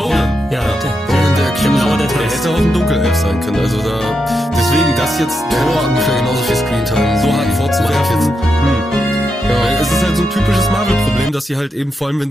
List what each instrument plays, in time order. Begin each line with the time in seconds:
Already playing: cavaquinho D#5 G#5 A#5
0.10 upright bass C#2, cavaquinho F4 C#5 D#5 G#5
0.59 upright bass D#2, trumpet G#3, cavaquinho F4 C#5 D#5 G#5, violin section C#5
0.86 upright bass F2, cavaquinho C#5 D#5 G#5
1.08 upright bass F#2, harp F#3, trumpet C#4, cavaquinho F#4 A#4 C#5 F#5, violin section F#5
1.35 trumpet A#3, harp C#4, violin section D#5
1.58 upright bass C#2, cavaquinho F#4 A#4 C#5 F#5, harp A#4
1.85 trumpet A#3, violin section C#5, harp F#5
2.08 upright bass B1, harp D#3, trumpet G#3, cavaquinho F#4 G#4 B4 D#5, violin section B4
2.33 harp B3
2.56 upright bass C#2, cavaquinho F#4 G#4 B4 D#5, harp G#4
2.80 cavaquinho G#4 B4 D#5, harp D#5
3.04 upright bass E2, harp E3, cavaquinho E4 G#4 B4 E5
3.31 harp B3
3.53 upright bass B1, cavaquinho E4 G#4 B4 E5, harp G#4
3.79 harp E5
4.01 upright bass A#1, harp D3, cavaquinho D4 A#4 D5 F5
4.29 harp A#3
4.51 upright bass F2, cavaquinho D4 A#4 D5 F5, harp F4, trumpet F4, violin section A#5
4.77 cavaquinho A#4 D5 F5, harp D5
5.00 upright bass D#2, harp D#3, cavaquinho D#4 A#4 C#5 F#5, trumpet D#4, violin section F#5
5.28 harp C#4, trumpet F#4, violin section A#5
5.33 violin section G#5
5.38 trumpet F4
5.50 upright bass A#1, cavaquinho D#4 A#4 C#5 F#5, harp F#4
5.63 violin section F#5
5.72 trumpet D#4, harp D#5, cavaquinho F#5
5.76 cavaquinho A#4 C#5
5.96 upright bass G#1, harp D#3, cavaquinho D#4 G#4 B4 D#5, violin section D#5
6.03 trumpet B3
6.14 violin section F#5
6.18 trumpet D#4, violin section F5
6.24 harp B3, trumpet B3
6.46 upright bass B1, cavaquinho D#4 G#4 B4 D#5, harp G#4
6.71 cavaquinho G#4 B4 D#5, harp D#5
6.95 upright bass C#2, harp C#3, cavaquinho G#4 B4 C#5 F5
7.21 harp B3
7.43 upright bass F2, harp F4, cavaquinho G#4 B4 C#5 F5
7.68 cavaquinho B4 F5, harp C#5
7.72 cavaquinho C#5
7.92 upright bass F#2, harp C#3, cavaquinho F#4 A#4 C#5 F#5
8.18 harp A#3
8.40 upright bass D#2, trumpet A#3, harp F#4, cavaquinho F#4 A#4 C#5 F#5, violin section C#5
8.66 harp C#5, cavaquinho C#5 F#5
8.71 cavaquinho A#4
8.91 upright bass C#2, trumpet C#4, cavaquinho F4 G#4 C#5 F5, violin section F5
9.28 trumpet C4, violin section D#5
9.40 upright bass G#1, trumpet C#4, cavaquinho F4 G#4, violin section F5
9.44 cavaquinho C#5 F5
9.77 trumpet C4, violin section D#5
9.87 upright bass C#2, trumpet G#3, cavaquinho F4 G#4 C#5 F5, violin section C#5
10.37 upright bass G#1, trumpet G#3, cavaquinho F4 G#4 C#5 F5, violin section C#5
10.65 cavaquinho G#4 C#5 F5
10.84 upright bass G#1, trumpet C4, cavaquinho D#4 C5, violin section F5
10.88 cavaquinho G#4 D#5
11.22 trumpet C4, violin section D#5